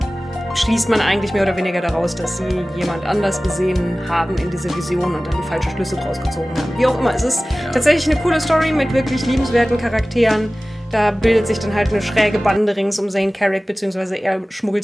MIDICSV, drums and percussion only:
0, 0, Header, 1, 2, 480
1, 0, Start_track
1, 0, Tempo, 624350
1, 8, Time_signature, 6, 3, 24, 8
1, 9661, End_track
2, 0, Start_track
2, 0, Title_t, "Drums"
2, 10, Note_on_c, 9, 36, 98
2, 10, Note_on_c, 9, 42, 74
2, 86, Note_off_c, 9, 36, 0
2, 87, Note_off_c, 9, 42, 0
2, 253, Note_on_c, 9, 42, 46
2, 330, Note_off_c, 9, 42, 0
2, 485, Note_on_c, 9, 36, 76
2, 492, Note_on_c, 9, 42, 49
2, 562, Note_off_c, 9, 36, 0
2, 569, Note_off_c, 9, 42, 0
2, 732, Note_on_c, 9, 42, 83
2, 736, Note_on_c, 9, 38, 92
2, 809, Note_off_c, 9, 42, 0
2, 813, Note_off_c, 9, 38, 0
2, 975, Note_on_c, 9, 42, 52
2, 1051, Note_off_c, 9, 42, 0
2, 1211, Note_on_c, 9, 42, 46
2, 1288, Note_off_c, 9, 42, 0
2, 1451, Note_on_c, 9, 36, 94
2, 1451, Note_on_c, 9, 42, 78
2, 1528, Note_off_c, 9, 36, 0
2, 1528, Note_off_c, 9, 42, 0
2, 1694, Note_on_c, 9, 42, 46
2, 1771, Note_off_c, 9, 42, 0
2, 1924, Note_on_c, 9, 42, 50
2, 1926, Note_on_c, 9, 36, 83
2, 2001, Note_off_c, 9, 42, 0
2, 2003, Note_off_c, 9, 36, 0
2, 2166, Note_on_c, 9, 39, 89
2, 2176, Note_on_c, 9, 42, 91
2, 2180, Note_on_c, 9, 38, 105
2, 2243, Note_off_c, 9, 39, 0
2, 2253, Note_off_c, 9, 42, 0
2, 2257, Note_off_c, 9, 38, 0
2, 2411, Note_on_c, 9, 42, 54
2, 2488, Note_off_c, 9, 42, 0
2, 2647, Note_on_c, 9, 42, 51
2, 2650, Note_on_c, 9, 36, 76
2, 2724, Note_off_c, 9, 42, 0
2, 2726, Note_off_c, 9, 36, 0
2, 2887, Note_on_c, 9, 42, 75
2, 2889, Note_on_c, 9, 36, 86
2, 2964, Note_off_c, 9, 42, 0
2, 2966, Note_off_c, 9, 36, 0
2, 3126, Note_on_c, 9, 42, 46
2, 3203, Note_off_c, 9, 42, 0
2, 3362, Note_on_c, 9, 42, 52
2, 3364, Note_on_c, 9, 36, 82
2, 3371, Note_on_c, 9, 38, 36
2, 3438, Note_off_c, 9, 42, 0
2, 3441, Note_off_c, 9, 36, 0
2, 3448, Note_off_c, 9, 38, 0
2, 3606, Note_on_c, 9, 39, 93
2, 3610, Note_on_c, 9, 42, 92
2, 3614, Note_on_c, 9, 38, 99
2, 3683, Note_off_c, 9, 39, 0
2, 3687, Note_off_c, 9, 42, 0
2, 3690, Note_off_c, 9, 38, 0
2, 3848, Note_on_c, 9, 42, 55
2, 3925, Note_off_c, 9, 42, 0
2, 4088, Note_on_c, 9, 36, 79
2, 4090, Note_on_c, 9, 42, 49
2, 4165, Note_off_c, 9, 36, 0
2, 4167, Note_off_c, 9, 42, 0
2, 4328, Note_on_c, 9, 42, 81
2, 4329, Note_on_c, 9, 36, 93
2, 4404, Note_off_c, 9, 42, 0
2, 4406, Note_off_c, 9, 36, 0
2, 4566, Note_on_c, 9, 42, 46
2, 4643, Note_off_c, 9, 42, 0
2, 4805, Note_on_c, 9, 36, 83
2, 4805, Note_on_c, 9, 42, 55
2, 4882, Note_off_c, 9, 36, 0
2, 4882, Note_off_c, 9, 42, 0
2, 5046, Note_on_c, 9, 39, 91
2, 5055, Note_on_c, 9, 42, 90
2, 5059, Note_on_c, 9, 38, 106
2, 5123, Note_off_c, 9, 39, 0
2, 5132, Note_off_c, 9, 42, 0
2, 5136, Note_off_c, 9, 38, 0
2, 5291, Note_on_c, 9, 42, 61
2, 5368, Note_off_c, 9, 42, 0
2, 5529, Note_on_c, 9, 36, 82
2, 5531, Note_on_c, 9, 42, 54
2, 5606, Note_off_c, 9, 36, 0
2, 5608, Note_off_c, 9, 42, 0
2, 5768, Note_on_c, 9, 42, 80
2, 5770, Note_on_c, 9, 36, 97
2, 5845, Note_off_c, 9, 42, 0
2, 5847, Note_off_c, 9, 36, 0
2, 6011, Note_on_c, 9, 42, 49
2, 6088, Note_off_c, 9, 42, 0
2, 6244, Note_on_c, 9, 36, 86
2, 6248, Note_on_c, 9, 42, 56
2, 6258, Note_on_c, 9, 38, 33
2, 6321, Note_off_c, 9, 36, 0
2, 6325, Note_off_c, 9, 42, 0
2, 6335, Note_off_c, 9, 38, 0
2, 6481, Note_on_c, 9, 39, 96
2, 6497, Note_on_c, 9, 38, 55
2, 6558, Note_off_c, 9, 39, 0
2, 6574, Note_off_c, 9, 38, 0
2, 6614, Note_on_c, 9, 38, 56
2, 6691, Note_off_c, 9, 38, 0
2, 6843, Note_on_c, 9, 45, 77
2, 6920, Note_off_c, 9, 45, 0
2, 6970, Note_on_c, 9, 38, 92
2, 7047, Note_off_c, 9, 38, 0
2, 7094, Note_on_c, 9, 38, 78
2, 7171, Note_off_c, 9, 38, 0
2, 7202, Note_on_c, 9, 49, 90
2, 7205, Note_on_c, 9, 36, 92
2, 7279, Note_off_c, 9, 49, 0
2, 7282, Note_off_c, 9, 36, 0
2, 7446, Note_on_c, 9, 51, 40
2, 7523, Note_off_c, 9, 51, 0
2, 7679, Note_on_c, 9, 36, 87
2, 7679, Note_on_c, 9, 51, 46
2, 7756, Note_off_c, 9, 36, 0
2, 7756, Note_off_c, 9, 51, 0
2, 7917, Note_on_c, 9, 39, 88
2, 7922, Note_on_c, 9, 51, 73
2, 7926, Note_on_c, 9, 38, 106
2, 7994, Note_off_c, 9, 39, 0
2, 7999, Note_off_c, 9, 51, 0
2, 8003, Note_off_c, 9, 38, 0
2, 8160, Note_on_c, 9, 51, 46
2, 8237, Note_off_c, 9, 51, 0
2, 8398, Note_on_c, 9, 51, 47
2, 8475, Note_off_c, 9, 51, 0
2, 8636, Note_on_c, 9, 51, 74
2, 8640, Note_on_c, 9, 36, 100
2, 8713, Note_off_c, 9, 51, 0
2, 8717, Note_off_c, 9, 36, 0
2, 8880, Note_on_c, 9, 51, 45
2, 8957, Note_off_c, 9, 51, 0
2, 9115, Note_on_c, 9, 36, 87
2, 9123, Note_on_c, 9, 51, 49
2, 9133, Note_on_c, 9, 38, 38
2, 9192, Note_off_c, 9, 36, 0
2, 9200, Note_off_c, 9, 51, 0
2, 9210, Note_off_c, 9, 38, 0
2, 9363, Note_on_c, 9, 39, 98
2, 9366, Note_on_c, 9, 51, 82
2, 9370, Note_on_c, 9, 38, 107
2, 9440, Note_off_c, 9, 39, 0
2, 9443, Note_off_c, 9, 51, 0
2, 9447, Note_off_c, 9, 38, 0
2, 9602, Note_on_c, 9, 51, 48
2, 9661, Note_off_c, 9, 51, 0
2, 9661, End_track
0, 0, End_of_file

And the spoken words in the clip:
schließt man eigentlich mehr oder weniger daraus, dass sie jemand anders gesehen haben in diese Vision und dann die falsche Schlüsse draus gezogen haben. Wie auch immer, es ist ja. tatsächlich eine coole Story mit wirklich liebenswerten Charakteren. Da bildet sich dann halt eine schräge Bande rings um Zane Carrick, beziehungsweise er schmuggelt